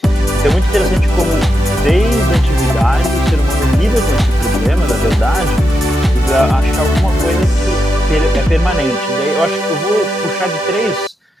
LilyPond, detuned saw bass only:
\new Staff \with { instrumentName = "Detuned saw bass" } { \clef bass \time 4/4 \key g \major \tempo 4 = 130 g,,8 g,,8. g,,4 g,,8. g,8. g,,16 | c,8 c,8. c,4 c,8. c,8. c,16 | g,,8 g,,8. g,,4 g,,8. g,,8. g,,16 | d,8 d,8. d,4 d,16 d,16 d,8 d,8. |
g,,2. r4 | r1 | }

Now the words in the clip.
Então é muito interessante como, desde a antiguidade, o ser humano lida com esse problema da verdade e achar alguma coisa que é permanente. Daí eu acho eu vou puxar de três